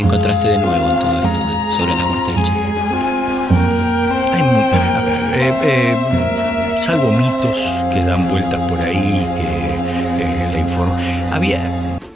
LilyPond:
<<
  \new Staff \with { instrumentName = "Violin" } { \time 3/4 \key f \minor \tempo 4 = 43 f''4 bes''4 aes''4 | g''4. e''4. | f''2. | }
  \new Staff \with { instrumentName = "Violin" } { \time 3/4 \key f \minor aes'8 f'8 aes'8 f'8 aes'8 f'8 | bes'8 c''8 bes'8 c''8 bes'8 c''8 | aes'2. | }
  \new Staff \with { instrumentName = "Viola" } { \time 3/4 \key f \minor aes8 c'8 aes8 c'8 aes8 c'8 | bes8 c'8 bes8 c'8 bes8 c'8 | c'2. | }
  \new Staff \with { instrumentName = "Cello" } { \clef bass \time 3/4 \key f \minor f,4 f,4 f,4 | f,4 f,4 f,4 | f,2. | }
>>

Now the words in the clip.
encontraste de nuevo en todo esto de- sobre la muerte del Che? Hay, a ver, eh, eh, salvo mitos que dan vueltas por ahí, que eh, la inform había,